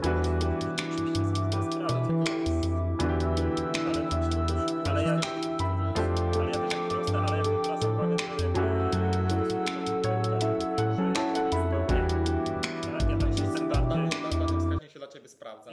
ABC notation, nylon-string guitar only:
X:1
M:4/4
L:1/8
Q:"Swing 16ths" 1/4=81
K:Edor
V:1 name="Nylon-string guitar"
[E,B] [DGB] D2 [DGB] B G2 | [E,B] [DGB] D2 [DGB] B G2 | [=F,A] [DGA] D2 [DGA] A G ^F, | [F,A] [CEA] C2 [CEA] A E2 |
[E,G] [B,DG] B,2 [B,DG] G D2 |]